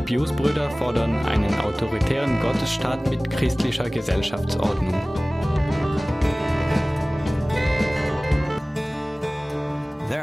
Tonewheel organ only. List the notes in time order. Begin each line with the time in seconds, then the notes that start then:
Already playing: C4 F4 A4
0.70 C4 F4 A4
1.10 C4 F4 F#4
2.00 C4 C#4 G4
2.79 C4 C#4 G4
3.19 C4 C#4 G4
4.11 G#3 D4 G4
4.89 G#3 D4 E4
5.30 G#3 D4 G4
6.21 G#3 D4 G4
7.01 G#3 D4 E4
7.40 G#3 D4 F#4
8.31 F#3 C4 F4